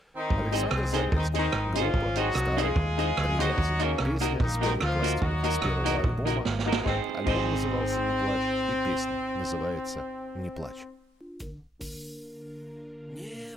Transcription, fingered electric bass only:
0.31 G#1
0.71 C2
1.13 D#2
1.53 G#1
1.94 G#1
2.35 C2
2.76 D#2
3.17 D2
3.58 D#2
4.00 C2
4.40 A#1
4.82 D2
5.22 D#2
5.64 C2
6.04 A#1
6.46 G#1
6.86 G#1
7.27 G#1

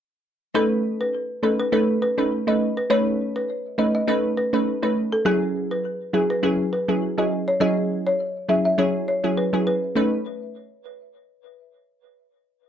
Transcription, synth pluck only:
0.54 A3 C#4 D#4 B4
1.43 A3 C#4 D#4 B4
1.72 A3 C#4 D#4 B4
2.18 A3 C#4 D#4 B4
2.47 A3 C#4 D#4 B4
2.90 A3 C#4 D#4 B4
3.78 A3 C#4 D#4 B4
4.07 A3 C#4 D#4 B4
4.53 A3 C#4 D#4 B4
4.82 A3 C#4 D#4 B4
5.25 F#3 C#4 E4 G#4
6.13 F#3 C#4 E4 G#4
6.43 F#3 C#4 E4 G#4
6.88 F#3 C#4 E4 G#4
7.18 F#3 C#4 E4 G#4
7.60 F#3 C#4 E4 G#4
8.49 F#3 C#4 E4 G#4
8.78 F#3 C#4 E4 G#4
9.24 F#3 C#4 E4 G#4
9.53 F#3 C#4 E4 G#4
9.95 A3 C#4 D#4 B4

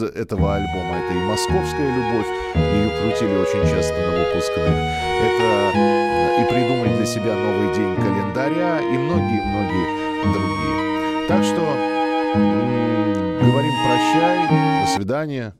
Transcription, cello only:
0.38 D#2
1.48 D#2
2.54 D#2
3.62 D#2
4.66 D#2
5.73 G#2
6.86 A#2
7.97 A#2
9.13 G2
10.24 G2
11.29 G#2
12.34 G#2
13.41 B2
14.49 D#3

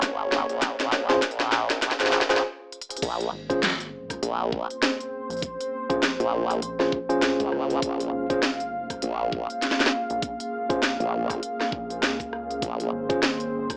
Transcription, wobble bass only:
Already playing: G#1
0.49 A#1
0.80 A#1
1.22 A#1
1.82 A#1
2.00 G#1
3.03 A#1
4.22 A#1
6.20 A#1
7.40 C#2
7.82 A#1
9.03 A#1
11.00 A#1
12.62 A#1

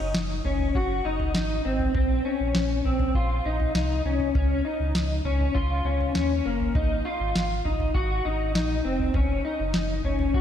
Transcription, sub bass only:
0.00 F#1
0.15 F#1
0.45 F#1
0.75 F#1
1.05 F#1
1.34 G#1
1.65 G#1
1.95 A#1
2.40 A#1
2.55 A#1
2.85 A#1
3.14 A#1
3.45 A#1
3.75 C2
4.05 C2
4.35 C#2
4.80 C#2
4.94 C#2
5.24 C#2
5.55 C#2
5.84 C#2
6.15 D#2
6.45 F#1
6.75 G#1
7.20 G#1
7.35 G#1
7.64 G#1
7.94 G#1
8.25 G#1
8.55 A#1
8.85 F1
9.15 F#1
9.59 F#1
9.75 F#1
10.04 F#1
10.34 F#1

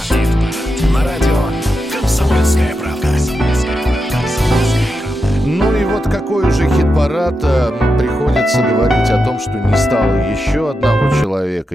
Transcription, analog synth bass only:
0.10 A1
0.66 G1
0.83 G1
1.21 A1
1.48 G1
1.66 G1
2.03 A1
2.20 C#2
2.31 D2
2.86 D2
3.03 D2
3.41 B1
3.68 B1
3.86 B1
4.13 B2
4.40 G#1
4.51 A1
5.06 G1
5.23 G1
5.60 A1
5.88 G1
6.05 G1
6.43 A1
6.61 C#2
6.71 D2
7.26 D2
7.44 D2
7.81 B1
8.09 B1
8.27 B1
8.54 B2
8.82 G#1
8.92 A1
9.46 G1
9.64 G1
10.02 A1
10.29 G1
10.47 G1
10.84 A1
11.01 C#2
11.12 D2

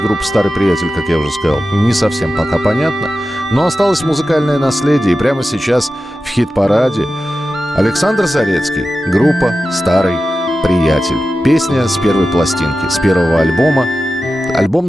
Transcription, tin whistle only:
Already playing: D6
0.25 C6
0.66 B5
1.07 C6
1.50 D6
2.35 E6
2.42 F6
2.49 E6
2.55 D6
2.63 E6
2.74 D6
3.07 E6
3.16 D6
3.58 E6
4.00 D6
4.66 E6
4.72 D6
5.40 C6
5.44 D6
6.67 D6
7.54 F6
7.95 G6
8.39 A6
8.85 B6
8.95 A6
9.03 G6
9.12 A6
9.23 G6
9.65 E6
10.07 D6
10.48 C6
10.79 D6
10.86 C6
11.61 E6
11.69 D6
12.50 F6
12.94 G6
13.37 A6
14.22 B6

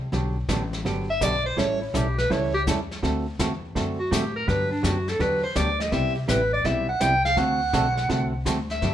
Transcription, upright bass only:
Already playing: C2
0.12 B1
0.49 A1
0.85 G1
1.21 B1
1.57 A1
1.94 B1
2.31 C#2
2.67 E2
3.03 D2
3.39 E2
3.76 F#2
4.12 A2
4.48 G2
4.84 F#2
5.20 E2
5.56 D2
5.92 C2
6.28 A1
6.65 B1
7.00 C2
7.37 D2
7.73 B1
8.09 C2
8.46 D2
8.82 G2

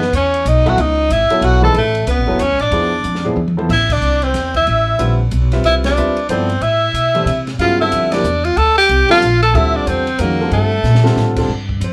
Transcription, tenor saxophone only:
Already playing: B3
0.16 C#4
0.48 D#4
0.69 F#4
0.81 D#4
1.13 E4
1.45 F#4
1.64 A4
1.78 A3
2.10 B3
2.43 C#4
2.62 D4
3.72 E4
3.92 D4
4.24 C4
4.57 E4
5.66 E4
5.86 D4
6.31 C4
6.62 E4
7.61 F4
7.81 E4
8.14 D4
8.45 F4
8.58 A4
8.78 G4
9.11 F4
9.43 A4
9.56 E4
9.76 D4
9.89 C4
10.21 A#3
10.53 A3

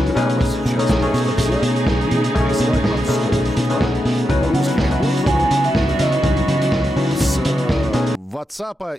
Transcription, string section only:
Already playing: E3 F#3 B3 F#4
0.17 C#3 A3 D#4 G#4
2.12 B3
4.29 E3 F#3 F#4
7.93 C#3 A3 D#4 G#4

